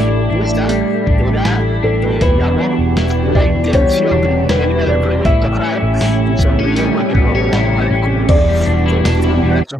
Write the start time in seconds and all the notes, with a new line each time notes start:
Already playing: A1 A2 G3 A3 D4 E4 G4 D5
0.30 A1 D4
0.68 G3, closed hi-hat
1.06 A1 D4, kick
1.44 A1 E4, snare, closed hi-hat
1.83 A1 D4 A4
2.21 E1 E2 E3 B3 E4 F#4 G4 B4, kick, closed hi-hat
2.59 D4
2.79 E1
2.97 E1 E4, snare, closed hi-hat
3.35 E1 D4 D5, kick
3.73 G3 C#5, kick, closed hi-hat
4.11 E1 D4
4.49 E1 E4 B4, snare, closed hi-hat
4.87 E1 D4 D5
5.25 A1 A2 A3 C#4 E4 G4 E5, kick, closed hi-hat
5.64 C#4
5.83 A1
6.01 A1 E4, snare, closed hi-hat
6.39 A1 B3, kick
6.59 C#4
6.76 G3, closed hi-hat
7.15 A1 B3, kick
7.35 C#4
7.53 A1 E4, snare, closed hi-hat
7.91 A1 C#4
8.28 E1 E2 E3 B3 D4 F#4 G4 D5, kick, crash, ride
8.48 G3
8.66 E1 D4
8.86 E4
9.04 E1 D4, snare, ride, tambourine
9.24 E4
9.42 E1 G3
9.61 D4